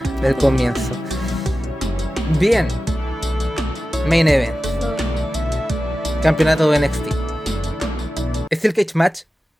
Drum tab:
HH |x-xxxxxxxxxxxxxx|x-xxxxxxxxxxx-xx|x-xxxxxxxxxxx-xx|
TB |x-xxxxxxx-xxxxxx|x-xxxxxxx-xxxxxx|x-xxxxxxx-xxxxxx|
CP |----------------|----x-------x---|----x-------x---|
SD |----o-----o-o---|----o-------o---|----o-----o-o---|
BD |o-------o-------|o-------o-------|o-------o-------|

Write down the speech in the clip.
del comienzo. Bien. Main event. Campeonato de NXT. Steel Cage Match.